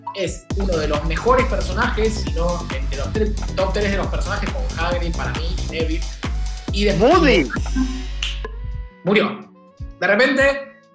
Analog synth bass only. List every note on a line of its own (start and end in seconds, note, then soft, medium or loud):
0.61 0.70 G1 medium
0.72 0.82 G1 loud
0.83 0.93 G1 medium
1.05 1.15 G1 medium
1.17 1.26 G1 loud
1.28 1.37 G1 medium
1.50 1.59 C2 medium
1.61 1.70 C2 loud
1.72 1.81 C2 medium
1.94 2.03 C2 medium
2.05 2.14 C2 loud
2.16 2.25 C2 medium
2.38 2.47 G1 loud
2.49 2.58 G1 loud
2.60 2.69 G1 medium
2.82 2.91 G1 medium
2.93 3.02 G1 loud
3.04 3.13 G1 medium
3.26 3.35 F1 medium
3.37 3.46 F1 loud
3.48 3.57 F1 medium
3.70 3.79 F1 medium
3.81 3.90 F1 loud
3.92 4.01 F1 medium
4.14 4.23 G1 medium
4.25 4.34 G1 loud
4.36 4.46 G1 loud
4.58 4.68 G1 medium
4.69 4.79 G1 loud
4.80 4.90 G1 medium
5.03 5.12 C2 medium
5.14 5.23 C2 loud
5.25 5.34 C2 medium
5.47 5.56 C2 medium
5.58 5.67 C2 loud
5.69 5.78 C2 medium
7.56 8.85 G1 loud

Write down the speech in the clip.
es uno de los mejores personajes, si no entre los tres- top 3 de los personajes con Hagrid para mí y Neville. Y después Moody. murió. De repente